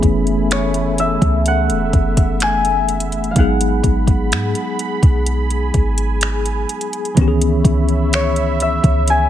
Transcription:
0.00 1.18 F#1 loud
0.00 3.31 E3 medium
0.00 3.32 A3 medium
0.00 3.32 B3 medium
0.00 3.33 C#4 medium
0.00 3.34 G#4 medium
0.00 3.33 E5 medium
0.00 1.44 G#5 medium
0.00 3.33 B5 medium
0.00 kick medium
0.00 closed hi-hat soft
0.27 closed hi-hat soft
0.51 2.43 C#5 medium
0.51 finger snap loud
0.51 closed hi-hat medium
0.74 closed hi-hat soft
0.98 2.72 E5 medium
0.98 closed hi-hat medium
1.22 1.71 C#2 loud
1.22 kick medium
1.22 closed hi-hat soft
1.46 5.23 F#5 medium
1.46 3.08 F#5 medium
1.46 closed hi-hat medium
1.70 1.92 E1 medium
1.70 closed hi-hat medium
1.93 3.32 F#1 loud
1.93 kick medium
1.93 closed hi-hat soft
2.17 kick medium
2.17 closed hi-hat medium
2.40 3.93 G#5 loud
2.40 finger snap loud
2.40 closed hi-hat medium
2.65 closed hi-hat medium
2.89 closed hi-hat medium
3.00 closed hi-hat medium
3.12 closed hi-hat soft
3.24 closed hi-hat soft
3.31 7.12 F#3 medium
3.31 3.44 F5 medium
3.35 3.82 G#1 loud
3.35 7.13 G#3 medium
3.35 7.13 B3 medium
3.35 7.14 D#4 medium
3.35 7.13 G#4 medium
3.35 5.24 F#5 medium
3.35 7.13 B5 medium
3.35 kick loud
3.35 closed hi-hat medium
3.40 7.15 G#4 medium
3.61 closed hi-hat medium
3.84 4.33 G#1 loud
3.84 kick medium
3.84 closed hi-hat soft
4.07 kick medium
4.07 closed hi-hat soft
4.32 4.54 G#2 loud
4.32 finger snap loud
4.32 closed hi-hat medium
4.55 closed hi-hat soft
4.79 closed hi-hat medium
5.03 5.71 B1 loud
5.03 kick medium
5.03 closed hi-hat soft
5.26 7.15 G#5 medium
5.26 closed hi-hat medium
5.50 closed hi-hat soft
5.74 6.66 G#1 loud
5.74 kick medium
5.74 closed hi-hat soft
5.98 closed hi-hat medium
6.21 finger snap loud
6.21 closed hi-hat medium
6.46 closed hi-hat medium
6.69 closed hi-hat medium
6.81 closed hi-hat medium
6.93 closed hi-hat soft
7.05 closed hi-hat soft
7.15 7.63 C#2 loud
7.15 9.30 E3 medium
7.15 9.30 B3 medium
7.15 9.30 C#4 medium
7.15 9.30 C#5 medium
7.15 9.30 E5 medium
7.15 9.30 B5 medium
7.15 kick loud
7.15 closed hi-hat medium
7.20 9.30 D#3 medium
7.20 7.26 G4 medium
7.28 9.30 G#4 medium
7.42 closed hi-hat medium
7.65 8.80 C#2 loud
7.65 kick medium
7.65 closed hi-hat soft
7.89 closed hi-hat soft
8.13 9.30 C#5 medium
8.13 finger snap loud
8.13 closed hi-hat medium
8.36 closed hi-hat soft
8.60 9.30 E5 medium
8.60 closed hi-hat medium
8.84 9.30 C#2 loud
8.84 kick medium
8.84 closed hi-hat soft
9.08 9.30 G#5 loud
9.08 closed hi-hat medium

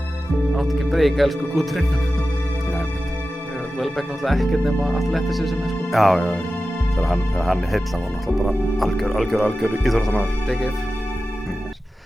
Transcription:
0.00 0.26 D2 loud
0.00 0.26 C5 medium
0.00 0.26 E5 medium
0.00 0.26 A5 medium
0.00 0.27 E6 medium
0.29 1.27 B1 loud
0.29 4.26 E3 medium
0.29 4.27 C#4 medium
0.29 4.27 D4 medium
0.29 4.26 B4 medium
0.29 4.26 E5 medium
0.29 8.26 A5 medium
0.29 4.26 D6 medium
0.34 4.28 A4 medium
1.81 3.27 B1 medium
4.29 5.76 G1 loud
4.29 8.26 F3 medium
4.29 8.26 A#3 medium
4.29 8.27 C4 medium
4.29 8.26 F5 medium
4.29 8.26 C6 medium
4.33 4.38 G4 medium
4.40 8.31 A4 medium
6.81 8.26 G1 loud
8.29 9.26 E1 loud
8.29 11.73 A3 medium
8.29 11.73 D4 medium
8.29 11.73 F#4 medium
8.29 11.73 A4 medium
8.29 11.73 F#5 medium
8.29 11.73 A5 medium
8.29 11.73 D6 medium
8.33 11.73 G4 medium
9.80 11.73 E1 loud

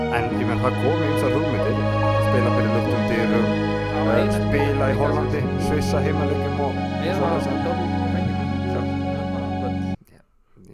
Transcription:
0.00 0.28 D#2 medium
0.00 0.29 D#2 medium
0.00 0.15 D#3 soft
0.00 0.36 D#3 soft
0.00 0.15 A#3 medium
0.00 0.32 A#4 medium
0.00 0.35 A#4 soft
0.00 0.30 D#5 medium
0.00 0.36 D#5 medium
0.00 0.30 F#5 medium
0.00 0.15 A#5 soft
0.15 4.05 G#2 soft
0.19 4.09 B3 soft
0.24 4.14 D#4 soft
0.28 2.83 G#2 medium
0.28 5.40 G#2 medium
0.28 5.40 D#4 medium
0.28 4.18 G#4 soft
0.28 5.40 D#5 medium
0.28 5.40 G#5 medium
0.32 5.41 G#1 medium
0.32 5.41 G#3 medium
0.32 1.61 B4 medium
0.32 1.59 D#5 medium
0.74 1.43 D#4 soft
1.16 1.85 B4 soft
1.59 2.03 B4 medium
1.59 2.88 C#5 medium
1.59 2.28 D#5 soft
2.02 2.45 A#4 medium
2.02 2.71 G#5 soft
2.44 2.88 B4 medium
2.44 3.13 D#5 soft
2.86 5.40 G#2 soft
2.86 4.13 B4 medium
2.86 3.28 D#5 medium
3.29 3.98 D#4 soft
3.29 3.72 D#5 medium
3.71 4.41 B4 soft
3.71 4.16 C#5 medium
4.14 5.01 G#4 medium
4.14 5.45 B4 medium
4.14 4.84 D#5 soft
4.59 5.28 G#5 soft
5.00 5.44 F#4 medium
5.00 5.45 D#5 soft
5.27 9.17 F#2 soft
5.31 9.21 C#4 soft
5.36 9.26 F#4 soft
5.41 8.08 F#2 soft
5.41 9.95 F#2 medium
5.41 9.31 G#4 soft
5.41 6.76 G#4 medium
5.41 9.95 F#5 medium
5.41 9.95 G#5 medium
5.45 9.95 F#1 medium
5.45 9.95 G#3 medium
5.45 9.95 C#4 medium
5.45 6.77 C#5 medium
5.88 6.59 F#4 soft
6.33 7.04 C#5 soft
6.75 8.12 D#4 medium
6.75 7.22 D#5 soft
6.75 7.49 F#5 soft
7.20 7.65 C#5 soft
7.20 7.95 G#5 soft
7.65 8.12 B4 soft
7.65 8.41 F#5 soft
8.12 9.95 F#2 soft
8.12 9.49 C#4 soft
8.12 9.95 C#5 soft
8.60 9.31 F#4 soft
9.04 9.77 C#5 soft
9.48 9.95 F#5 soft

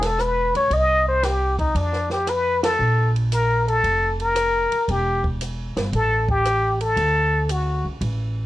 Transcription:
0.00 0.50 E1 medium
0.00 snare soft
0.00 ride medium
0.04 0.22 A4 medium
0.19 0.55 B4 medium
0.19 cross-stick medium
0.19 hi-hat pedal soft
0.55 0.70 C#2 medium
0.55 0.75 C#5 medium
0.55 ride soft
0.70 1.71 C2 medium
0.70 1.08 D#5 medium
0.70 kick soft
0.70 ride medium
1.08 1.26 C5 medium
1.23 1.58 G4 medium
1.23 snare soft
1.23 hi-hat pedal soft
1.23 ride medium
1.59 1.77 D#4 medium
1.59 kick soft
1.59 ride soft
1.75 2.75 F2 medium
1.75 2.11 D4 medium
1.75 kick soft
1.75 ride medium
1.93 snare soft
2.10 2.30 G4 medium
2.10 snare soft
2.27 2.63 B4 medium
2.27 cross-stick medium
2.27 hi-hat pedal soft
2.27 ride medium
2.63 3.12 A4 medium
2.63 snare medium
2.63 ride medium
2.79 3.80 A#1 medium
3.16 ride soft
3.32 3.66 A#4 medium
3.32 hi-hat pedal medium
3.32 ride medium
3.68 4.16 A4 medium
3.68 ride soft
3.84 4.68 F1 medium
3.84 kick soft
3.84 ride medium
4.20 4.92 A#4 medium
4.20 ride soft
4.36 cross-stick medium
4.36 hi-hat pedal medium
4.36 ride medium
4.72 muted upright bass stroke soft
4.72 ride soft
4.88 5.73 E1 medium
4.88 5.25 G4 medium
4.88 kick soft
4.88 ride medium
5.24 kick soft
5.41 hi-hat pedal medium
5.41 ride medium
5.76 5.91 G1 medium
5.76 snare medium
5.76 ride soft
5.92 6.93 A1 medium
5.92 6.28 A4 medium
5.92 kick soft
5.92 ride medium
6.28 6.78 G4 medium
6.28 kick medium
6.45 cross-stick medium
6.45 hi-hat pedal medium
6.45 ride medium
6.81 7.53 A4 medium
6.81 ride soft
6.97 7.81 D2 medium
6.97 kick soft
6.97 ride medium
7.49 7.86 F#4 medium
7.49 hi-hat pedal soft
7.49 ride medium
7.85 8.00 C#2 medium
8.01 8.46 A1 medium
8.01 kick soft
8.01 ride medium

